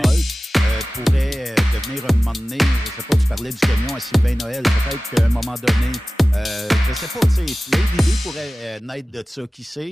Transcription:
0.04 kick, closed hi-hat, crash, shaker
0.17 shaker
0.30 closed hi-hat, shaker
0.43 shaker
0.55 kick, snare, clap, closed hi-hat, shaker
0.69 shaker
0.81 closed hi-hat, shaker
0.95 shaker
1.07 kick, closed hi-hat, shaker
1.20 shaker
1.32 closed hi-hat, shaker
1.46 shaker
1.58 kick, snare, clap, closed hi-hat, shaker
1.71 shaker
1.84 closed hi-hat, shaker
1.97 shaker
2.09 kick, closed hi-hat, shaker
2.23 shaker
2.35 closed hi-hat, shaker
2.48 shaker
2.60 kick, snare, clap, closed hi-hat, shaker
2.74 shaker
2.86 closed hi-hat, shaker
3.00 shaker
3.12 kick, closed hi-hat, shaker
3.25 shaker
3.38 closed hi-hat, shaker
3.51 shaker
3.63 kick, snare, clap, closed hi-hat, shaker
3.77 shaker
3.89 closed hi-hat, shaker
4.02 shaker
4.14 kick, closed hi-hat, shaker
4.28 shaker
4.40 closed hi-hat, shaker
4.54 shaker
4.66 kick, snare, clap, closed hi-hat, shaker
4.79 shaker
4.91 closed hi-hat, shaker
5.05 shaker
5.17 kick, closed hi-hat, shaker
5.30 shaker
5.43 closed hi-hat, shaker
5.56 shaker
5.68 kick, snare, clap, closed hi-hat, shaker
5.82 shaker
5.94 closed hi-hat, shaker
6.07 shaker
6.20 kick, closed hi-hat, shaker
6.33 shaker
6.45 open hi-hat, shaker
6.59 shaker
6.71 kick, snare, clap, closed hi-hat, shaker
6.84 shaker
6.96 open hi-hat, shaker
7.10 shaker
7.22 kick, closed hi-hat, shaker
7.36 shaker
7.48 open hi-hat, shaker
7.61 shaker
7.73 kick, snare, clap, closed hi-hat, shaker
7.87 shaker
7.99 kick, crash

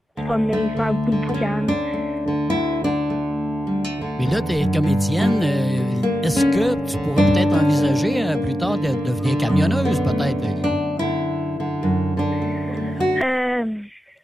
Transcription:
0.17 D2
0.52 D3 A3
0.77 D3
1.12 D3
1.29 B3
1.34 C#4
1.68 D3 D4
1.93 A3
2.28 D3
2.50 D2 E4
2.84 D3 D4
3.10 A3
3.67 G3
3.84 A3
4.01 D3
4.25 E2
4.60 F#2
4.83 G2
5.18 D3 G3
5.43 D3
5.78 D3
6.03 A#3
6.36 D3 C#4
6.60 A#3
6.93 D3
7.16 G2 D4
7.51 D3 C#4
7.77 A#3
8.12 A#3
8.34 A#3
8.69 D3
8.93 A#3
9.25 D3
9.49 F#2
9.85 D3 B3
10.09 A3
10.44 A3
10.64 D4
10.99 D3 E4
11.60 D3
11.83 F#2
12.17 D3 D4
12.42 A3
12.77 A3
13.00 F#4

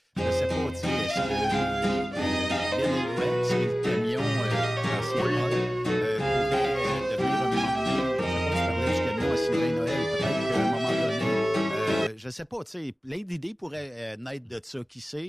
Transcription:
0.16 F1 F3 C4 D#4 G#4 C5
0.49 F3 C4 D#4 G#4
0.83 F3 C4 D#4 G#4 D#5
1.10 F5
1.15 C#2 C#3 G#3 C4 F4 G#4
1.32 G#5
1.44 G5
1.49 C#3 G#3 C4 F4 G#4
1.53 F5
1.82 C#3 G#3 C4 F4 G#4
2.13 F1 F3 C4 D#4 G#4 D5
2.18 D#5
2.50 F3 C4 D#4 G#4 F5
2.61 D#5
2.72 C5
2.82 F3 C4 D#4 F4 G#4
2.95 G#4
3.07 A#4
3.16 B1 B2 F#3 A3 D#4 F#4 B4
3.50 B2 F#3 A3 D#4 F#4 G#4 B4
3.83 B2 F#3 A3 D#4 F#4 A4 B4
4.16 A#1 F3 G#3 C#4 F4 G4 A#4 D#5
4.50 F3 G#3 C#4 F4 A#4 F5
4.64 D#5
4.76 C#5
4.83 F3 G#3 C#4 F4 A#4
4.99 A#4
5.09 C5
5.16 B1 B2 F#3 A3 D#4 F#4 B4 C#5
5.51 B2 F#3 A3 D#4 F#4 B4
5.85 B2 F#3 A3 D#4 F#4 A4 B4
6.18 C#2 C#3 G#3 C4 F4 G#4 F5
6.52 C#3 G#3 C4 F4 G#4 G5
6.64 F5
6.76 C#5
6.87 C#3 G#3 C4 F4 G#4
6.98 C5
7.18 C2 C3 G3 A#3 E4 G4 G5
7.52 C3 G3 A#3 E4 G4 G#5
7.67 G5
7.77 E5
7.87 C3 G3 A#3 E4 G4
7.99 C5
8.19 F2 F3 D#4 A#4 D#5
8.23 C4 G#4
8.54 F3 C4 D#4 G#4 F5
8.76 C5
8.87 F3 C4 D#4 G#4
9.10 A#4
9.18 E2 E3 B3 D4 G#4 B4
9.23 B4
9.53 E3 B3 D4 E4 G#4 B4
9.87 E3 B3 D4 G#4 A4 B4 D5
9.91 G#4
10.19 A1 E3 G3 C4 E4 G4 A4 E5
10.52 E3 G3 C4 E4 A4
10.57 G5
10.78 E5
10.87 E3 G3 C4 E4 A4
11.11 D5
11.20 A1 E3 G3 C#4 E4 A4 A#4 C#5
11.25 A4
11.54 E3 G3 C#4 E4 G4 A4
11.75 A4
11.87 E3 G3 C#4 E4 A4 E5

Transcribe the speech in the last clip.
je sais pas, tu sais, est-ce que le Little Rex, qui est le camion euh, de l'ancien Oui. Hulk, euh, pourrait euh, devenir un moment donné, je sais pas, tu parlais du camion à Sylvain Noël, peut-être qu'à un moment donné, euh, je sais pas, tu sais, plein d'idées pourraient euh, naître de ça, qui sait,